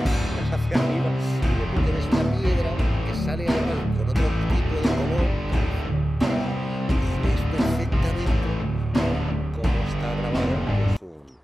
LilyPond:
<<
  \new Staff \with { instrumentName = "Distorted electric guitar" } { \clef bass \time 4/4 \key c \lydian \tempo 4 = 88 <d, a, d>8 <d, a,>8 <c g c'>4 <f, c f>8 <d, a, d>8 <d, a,>8 <f, c f>8 | <a, e a>8 <d, a,>8 <d, a, d>8 <d, a,>8 <a, e a>8 <d, a, d>4 <g, d g>8 | <d, a, d>8 <d, a,>8 <c g c'>4 <f, c f>8 <d, a, d>8 <d, a,>8 <f, c f>8 | <a, e a>8 <d, a,>8 <d, a, d>8 <d, a,>8 <g, d g>4 <f, c f>8 <g, d g>8 | }
  \new Staff \with { instrumentName = "Fingered electric bass" } { \clef bass \time 4/4 \key c \lydian d,,8 d,,8 c,4 f,,8 d,,8 d,,8 f,,8 | a,,8 d,,8 d,,8 d,,8 a,,8 d,,4 g,,8 | d,,8 d,,8 c,4 f,,8 d,,8 d,,8 f,,8 | a,,8 d,,8 d,,8 d,,8 g,,4 f,,8 g,,8 | }
  \new DrumStaff \with { instrumentName = "Drums" } \drummode { \time 4/4 <cymc bd>4 <cymc sn>4 <cymc bd>8 bd8 <cymc sn>8 bd8 | <cymc bd>4 <cymc sn>16 sn8. <cymc bd>8 bd8 <cymc sn>8 bd8 | <cymc bd>4 <cymc sn>16 sn8. <cymc bd>8 bd8 <cymc sn>8 bd8 | <cymc bd>4 <cymc sn>4 <cymc bd>4 sn16 tommh16 toml16 tomfh16 | }
>>